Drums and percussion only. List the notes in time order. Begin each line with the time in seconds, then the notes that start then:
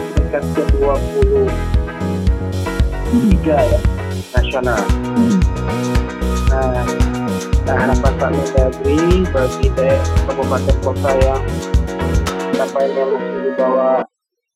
0.17 kick
0.42 open hi-hat
0.69 kick
0.95 open hi-hat
1.22 kick
1.48 open hi-hat
1.74 kick
2.00 open hi-hat
2.27 kick
2.52 open hi-hat
2.80 kick
3.05 open hi-hat
3.31 kick
3.59 open hi-hat
3.71 kick
3.85 kick
4.11 open hi-hat
4.37 kick, closed hi-hat, shaker
4.51 closed hi-hat, shaker
4.64 open hi-hat
4.77 shaker
4.89 kick, clap, closed hi-hat, shaker
5.04 closed hi-hat, shaker
5.16 open hi-hat
5.30 closed hi-hat, shaker
5.42 kick, closed hi-hat, shaker
5.56 closed hi-hat, shaker
5.70 open hi-hat
5.83 shaker
5.95 kick, clap, closed hi-hat, shaker
6.10 shaker
6.21 open hi-hat
6.36 shaker
6.47 kick, closed hi-hat, shaker
6.62 closed hi-hat, shaker
6.75 open hi-hat
6.88 closed hi-hat, shaker
7.00 kick, clap, closed hi-hat, shaker
7.14 closed hi-hat, shaker
7.28 open hi-hat
7.41 closed hi-hat, shaker
7.53 kick, closed hi-hat, shaker
7.67 closed hi-hat, shaker
7.80 open hi-hat
7.92 kick, closed hi-hat, shaker
8.05 kick, clap, closed hi-hat, shaker
8.20 closed hi-hat, shaker
8.33 open hi-hat
8.46 closed hi-hat, shaker
8.58 kick, closed hi-hat, shaker
8.72 closed hi-hat, shaker
8.84 open hi-hat
8.98 shaker
9.11 kick, clap, shaker
9.24 closed hi-hat, shaker
9.37 open hi-hat
9.51 closed hi-hat, shaker
9.63 kick, closed hi-hat, shaker
9.77 closed hi-hat, shaker
9.89 open hi-hat
10.05 shaker
10.16 kick, clap, closed hi-hat, shaker
10.30 shaker
10.42 open hi-hat
10.57 shaker
10.69 kick, closed hi-hat, shaker
10.83 closed hi-hat, shaker
10.96 open hi-hat
11.09 closed hi-hat, shaker
11.21 kick, clap, closed hi-hat, shaker
11.34 closed hi-hat, shaker
11.48 open hi-hat
11.61 closed hi-hat, shaker
11.74 kick, closed hi-hat, shaker
11.87 closed hi-hat, shaker
12.00 open hi-hat
12.14 kick, closed hi-hat, shaker
12.26 clap, closed hi-hat, shaker
12.40 closed hi-hat, shaker
12.53 snare, open hi-hat
12.66 closed hi-hat, shaker
12.80 crash
13.59 cross-stick